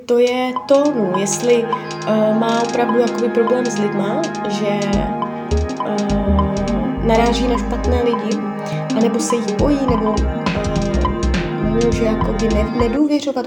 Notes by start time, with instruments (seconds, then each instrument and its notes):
0.27 ambient pad D#3 G#3 C4 F4, synth texture G#5, closed hi-hat
0.56 high woodblock
0.74 closed hi-hat
0.85 closed hi-hat
1.14 high woodblock
1.32 closed hi-hat
1.40 closed hi-hat
1.44 closed hi-hat
1.50 closed hi-hat
1.53 closed hi-hat
1.73 high woodblock
1.91 closed hi-hat
2.02 closed hi-hat
2.49 closed hi-hat
2.52 closed hi-hat
2.54 closed hi-hat
2.57 ambient pad A#3, closed hi-hat
2.60 closed hi-hat
2.65 closed hi-hat
2.69 closed hi-hat
2.73 closed hi-hat
2.89 high woodblock
3.07 closed hi-hat
3.18 closed hi-hat
3.47 high woodblock
3.66 closed hi-hat
3.77 closed hi-hat
4.24 closed hi-hat
4.35 closed hi-hat
4.82 closed hi-hat
4.93 analog synth bass G#1, ambient pad G3 C4, synth arpeggio sound G#3, closed hi-hat
5.22 synth arpeggio sound G#3, high woodblock
5.51 analog synth bass D#2, synth arpeggio sound G#4, closed hi-hat
5.57 closed hi-hat
5.61 closed hi-hat
5.69 synth arpeggio sound C4, closed hi-hat
5.77 closed hi-hat, high woodblock
5.98 synth arpeggio sound G#3, closed hi-hat
6.09 analog synth bass G#1, synth arpeggio sound G#3, closed hi-hat
6.28 analog synth bass D#2
6.38 synth arpeggio sound D#3, high woodblock
6.57 analog synth bass D#1, closed hi-hat
6.68 analog synth bass G#1, synth arpeggio sound A#3, closed hi-hat
6.86 synth arpeggio sound C4
6.97 analog synth bass G#1
7.15 synth arpeggio sound G#3, closed hi-hat
7.26 synth arpeggio sound G#3, closed hi-hat
7.55 synth arpeggio sound G#3, high woodblock
7.84 analog synth bass D#2, synth arpeggio sound G#4, closed hi-hat
8.02 synth arpeggio sound C4
8.13 high woodblock
8.31 synth arpeggio sound G#3, closed hi-hat
8.43 synth arpeggio sound G#3
8.72 synth arpeggio sound D#3
8.90 synth arpeggio sound C4, closed hi-hat
9.01 synth arpeggio sound G3, closed hi-hat
9.19 synth arpeggio sound D#4
9.30 high woodblock
9.48 synth arpeggio sound G#4, closed hi-hat
9.59 analog synth bass F1, ambient pad D#3 G#3 C4 F4, synth arpeggio sound F3, kick, closed hi-hat
9.88 synth arpeggio sound F3, kick, high woodblock
9.94 high woodblock
9.98 high woodblock
10.06 high woodblock
10.14 analog synth bass C2, synth arpeggio sound F4, closed hi-hat, high woodblock
10.35 synth arpeggio sound A#3
10.46 kick, snare, high woodblock
10.56 kick
10.64 synth arpeggio sound F3, kick, closed hi-hat
10.75 analog synth bass F1, synth arpeggio sound F3, closed hi-hat
10.82 closed hi-hat
10.85 closed hi-hat
10.94 analog synth bass C2, closed hi-hat
11.01 synth arpeggio sound C3, kick, closed hi-hat, high woodblock
11.23 analog synth bass C2, closed hi-hat
11.34 analog synth bass F1, synth arpeggio sound G3, snare, closed hi-hat
11.52 synth arpeggio sound A#3
11.63 analog synth bass F1
11.81 synth arpeggio sound F3, closed hi-hat
11.92 synth arpeggio sound F3, ambient pad A#3, kick, closed hi-hat
12.21 synth arpeggio sound F3, kick, high woodblock
12.39 closed hi-hat
12.50 analog synth bass C2, synth arpeggio sound F4, closed hi-hat
12.68 synth arpeggio sound A#3
12.79 kick, high woodblock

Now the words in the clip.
to je tónu, jestli má opravdu jakoby problém s lidma, že uh, naráží na špatné lidi, anebo se jich bojí, nebo uh, může jakoby ne, nedůvěřovat